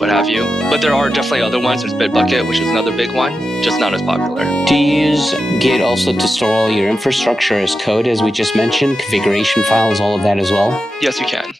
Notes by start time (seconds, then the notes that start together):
Already playing: D#2 D#4
0.11 B3 D#4 G#4
0.34 F#1 A#3 C#5
0.61 A#3 C#4 F#4 E5
0.83 C#2 D#5
1.10 A#3 C#4 F#4 C#5
1.33 B1 B3
1.62 A#2 B3 D#4 F#4
1.85 G#2 C#4
2.12 F#2 B3 D#4 F#4
2.30 C#5
2.35 E2 E4 B4
2.65 B3 E4 G#4
2.78 A#4
2.86 B1
2.90 G#4
3.15 B3 E4 G#4
3.28 A#4
3.36 B1 D#4 B4
3.66 B3 D#4 F#4
3.88 G1 B3
4.16 B3 D#4 F#4
4.36 F#1 C#4 A#4
4.64 A#3 C#4 F#4
4.86 C#2 A#4
5.14 A#3 C#4 F#4
5.27 C#5
5.36 B1 D#4 B4
5.64 B3 D#4 F#4
5.80 C#4
5.87 F#2 B3
6.15 B3 D#4 F#4
6.41 C#5
6.66 A#3 C#4 F#4 A#4
6.91 G#4
7.17 A#3 C#4 F#4
7.40 G4
7.66 A#3 D#4 G4
8.16 A#3 D#4 G4
8.39 G#4
8.66 B3 D#4 F#4 A#4
8.83 C#5
8.91 B4
9.16 B3 D#4 F#4
9.31 D#5
9.39 C#5
9.65 G#3 C#4 F4
9.90 G#4
10.15 G#3 C#4 F4
10.41 C#5
10.66 A#3 D#4 F#4 A#4
10.92 G#4
11.16 A#3 D#4 F#4
11.41 F4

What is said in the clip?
what have you. But there are definitely other ones. There's Bitbucket, which is another big one, just not as popular. Do you use Git also to store all your infrastructure as code, as we just mentioned, configuration files, all of that as well? Yes, you can.